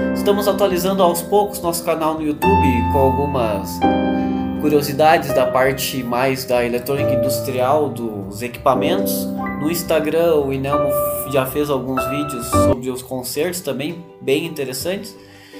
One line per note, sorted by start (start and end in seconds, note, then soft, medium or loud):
0.00 2.44 E2 soft
0.00 2.39 G3 soft
0.00 2.40 C4 soft
0.00 2.40 E4 soft
0.00 2.40 A4 soft
0.00 1.98 C5 medium
0.00 2.45 D5 medium
0.00 2.44 E5 medium
2.42 3.79 F2 soft
2.42 3.82 A5 medium
3.82 6.96 G3 soft
3.82 6.96 C4 soft
3.82 6.96 D#4 soft
3.82 6.96 C5 soft
3.82 5.30 G5 medium
5.29 6.99 D#5 medium
6.98 8.70 A2 soft
6.98 10.72 D5 medium
8.74 12.51 G3 soft
8.74 12.51 C4 soft
8.74 12.51 D4 soft
8.74 12.51 B4 soft
9.37 12.51 G5 soft
9.37 12.52 C6 soft
9.43 10.71 D6 soft
9.43 12.55 B6 soft
10.72 11.94 D5 soft
10.72 11.98 D6 medium
11.97 12.50 E5 soft
11.97 12.54 E6 medium
12.53 12.73 G1 soft
12.53 12.73 G2 soft
12.53 12.73 D5 medium
12.53 12.73 D6 medium